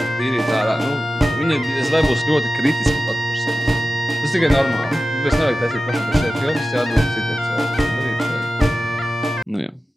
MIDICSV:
0, 0, Header, 1, 3, 480
1, 0, Start_track
1, 0, Key_signature, -2, "major"
1, 0, Tempo, 821918
1, 1188, Time_signature, 3, 2, 24, 8
1, 5504, End_track
2, 0, Start_track
2, 0, Title_t, "Bagpipes"
2, 0, Program_c, 0, 109
2, 0, Note_on_c, 0, 46, 89
2, 0, Note_on_c, 0, 58, 89
2, 0, Note_on_c, 0, 72, 82
2, 114, Note_off_c, 0, 72, 0
2, 114, Note_on_c, 0, 74, 77
2, 359, Note_off_c, 0, 74, 0
2, 359, Note_on_c, 0, 77, 95
2, 718, Note_off_c, 0, 77, 0
2, 718, Note_on_c, 0, 75, 94
2, 837, Note_off_c, 0, 75, 0
2, 837, Note_on_c, 0, 77, 89
2, 887, Note_off_c, 0, 77, 0
2, 887, Note_on_c, 0, 86, 75
2, 907, Note_off_c, 0, 86, 0
2, 907, Note_on_c, 0, 84, 75
2, 952, Note_off_c, 0, 84, 0
2, 952, Note_on_c, 0, 82, 100
2, 2564, Note_off_c, 0, 82, 0
2, 2564, Note_on_c, 0, 84, 66
2, 2590, Note_off_c, 0, 84, 0
2, 2590, Note_on_c, 0, 72, 66
2, 2633, Note_off_c, 0, 72, 0
2, 2633, Note_on_c, 0, 70, 92
2, 2825, Note_off_c, 0, 70, 0
2, 2825, Note_on_c, 0, 74, 59
2, 2877, Note_off_c, 0, 74, 0
2, 2877, Note_on_c, 0, 72, 86
2, 3093, Note_off_c, 0, 72, 0
2, 3093, Note_on_c, 0, 77, 84
2, 3117, Note_off_c, 0, 77, 0
2, 3117, Note_on_c, 0, 74, 84
2, 3335, Note_off_c, 0, 74, 0
2, 3335, Note_on_c, 0, 77, 82
2, 3361, Note_off_c, 0, 77, 0
2, 3361, Note_on_c, 0, 75, 82
2, 3439, Note_off_c, 0, 75, 0
2, 3439, Note_on_c, 0, 79, 62
2, 3482, Note_off_c, 0, 79, 0
2, 3482, Note_on_c, 0, 77, 85
2, 3573, Note_off_c, 0, 77, 0
2, 3573, Note_on_c, 0, 79, 92
2, 3599, Note_off_c, 0, 79, 0
2, 3599, Note_on_c, 0, 77, 92
2, 3633, Note_off_c, 0, 77, 0
2, 3633, Note_on_c, 0, 79, 78
2, 3678, Note_off_c, 0, 79, 0
2, 3678, Note_on_c, 0, 77, 88
2, 3789, Note_off_c, 0, 77, 0
2, 3789, Note_on_c, 0, 82, 71
2, 3834, Note_off_c, 0, 82, 0
2, 3834, Note_on_c, 0, 80, 89
2, 4008, Note_off_c, 0, 80, 0
2, 4008, Note_on_c, 0, 82, 83
2, 4030, Note_off_c, 0, 82, 0
2, 4030, Note_on_c, 0, 80, 83
2, 4076, Note_off_c, 0, 80, 0
2, 4076, Note_on_c, 0, 79, 101
2, 4311, Note_off_c, 0, 79, 0
2, 4311, Note_on_c, 0, 77, 91
2, 4520, Note_off_c, 0, 77, 0
2, 4520, Note_on_c, 0, 79, 87
2, 4545, Note_on_c, 0, 75, 87
2, 4546, Note_off_c, 0, 79, 0
2, 4786, Note_off_c, 0, 75, 0
2, 4786, Note_on_c, 0, 77, 88
2, 5028, Note_off_c, 0, 77, 0
2, 5028, Note_on_c, 0, 74, 87
2, 5250, Note_off_c, 0, 74, 0
2, 5250, Note_on_c, 0, 77, 88
2, 5269, Note_off_c, 0, 77, 0
2, 5269, Note_on_c, 0, 74, 88
2, 5474, Note_off_c, 0, 74, 0
2, 5474, Note_on_c, 0, 72, 75
2, 5504, Note_off_c, 0, 46, 0
2, 5504, Note_off_c, 0, 58, 0
2, 5504, Note_off_c, 0, 72, 0
2, 5504, End_track
3, 0, Start_track
3, 0, Title_t, "Drums"
3, 225, Note_on_c, 9, 38, 92
3, 283, Note_off_c, 9, 38, 0
3, 466, Note_on_c, 9, 38, 75
3, 524, Note_off_c, 9, 38, 0
3, 706, Note_on_c, 9, 35, 58
3, 706, Note_on_c, 9, 38, 94
3, 764, Note_off_c, 9, 35, 0
3, 764, Note_off_c, 9, 38, 0
3, 948, Note_on_c, 9, 38, 23
3, 1007, Note_off_c, 9, 38, 0
3, 1070, Note_on_c, 9, 38, 66
3, 1128, Note_off_c, 9, 38, 0
3, 1187, Note_on_c, 9, 35, 52
3, 1187, Note_on_c, 9, 38, 84
3, 1245, Note_off_c, 9, 35, 0
3, 1245, Note_off_c, 9, 38, 0
3, 1548, Note_on_c, 9, 38, 70
3, 1607, Note_off_c, 9, 38, 0
3, 1670, Note_on_c, 9, 35, 46
3, 1670, Note_on_c, 9, 38, 86
3, 1729, Note_off_c, 9, 35, 0
3, 1729, Note_off_c, 9, 38, 0
3, 1790, Note_on_c, 9, 38, 25
3, 1848, Note_off_c, 9, 38, 0
3, 2028, Note_on_c, 9, 38, 62
3, 2086, Note_off_c, 9, 38, 0
3, 2147, Note_on_c, 9, 35, 51
3, 2147, Note_on_c, 9, 38, 86
3, 2205, Note_off_c, 9, 35, 0
3, 2205, Note_off_c, 9, 38, 0
3, 2387, Note_on_c, 9, 38, 59
3, 2446, Note_off_c, 9, 38, 0
3, 2628, Note_on_c, 9, 35, 56
3, 2628, Note_on_c, 9, 38, 90
3, 2686, Note_off_c, 9, 35, 0
3, 2686, Note_off_c, 9, 38, 0
3, 2751, Note_on_c, 9, 38, 26
3, 2809, Note_off_c, 9, 38, 0
3, 2870, Note_on_c, 9, 38, 73
3, 2928, Note_off_c, 9, 38, 0
3, 3108, Note_on_c, 9, 35, 52
3, 3108, Note_on_c, 9, 38, 93
3, 3166, Note_off_c, 9, 35, 0
3, 3166, Note_off_c, 9, 38, 0
3, 3467, Note_on_c, 9, 38, 75
3, 3526, Note_off_c, 9, 38, 0
3, 3587, Note_on_c, 9, 35, 62
3, 3587, Note_on_c, 9, 38, 100
3, 3645, Note_off_c, 9, 35, 0
3, 3645, Note_off_c, 9, 38, 0
3, 3708, Note_on_c, 9, 38, 67
3, 3766, Note_off_c, 9, 38, 0
3, 3825, Note_on_c, 9, 38, 73
3, 3883, Note_off_c, 9, 38, 0
3, 3947, Note_on_c, 9, 38, 68
3, 4005, Note_off_c, 9, 38, 0
3, 4068, Note_on_c, 9, 35, 60
3, 4068, Note_on_c, 9, 38, 100
3, 4126, Note_off_c, 9, 35, 0
3, 4126, Note_off_c, 9, 38, 0
3, 4428, Note_on_c, 9, 38, 81
3, 4487, Note_off_c, 9, 38, 0
3, 4547, Note_on_c, 9, 35, 55
3, 4547, Note_on_c, 9, 38, 96
3, 4606, Note_off_c, 9, 35, 0
3, 4606, Note_off_c, 9, 38, 0
3, 4669, Note_on_c, 9, 38, 28
3, 4727, Note_off_c, 9, 38, 0
3, 4788, Note_on_c, 9, 38, 83
3, 4846, Note_off_c, 9, 38, 0
3, 4911, Note_on_c, 9, 38, 30
3, 4970, Note_off_c, 9, 38, 0
3, 5031, Note_on_c, 9, 35, 67
3, 5031, Note_on_c, 9, 38, 99
3, 5089, Note_off_c, 9, 35, 0
3, 5089, Note_off_c, 9, 38, 0
3, 5392, Note_on_c, 9, 38, 77
3, 5451, Note_off_c, 9, 38, 0
3, 5504, End_track
0, 0, End_of_file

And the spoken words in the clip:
tīrīta ārā. Nu, viņa diez vai būs ļoti kritiska pati par sevi. Tas tikai normāli. Tāpēc nevajag taisīt pašam par sevi filmas, jādod citiem cilvēkiem to darīt. Vai... Nu, jā.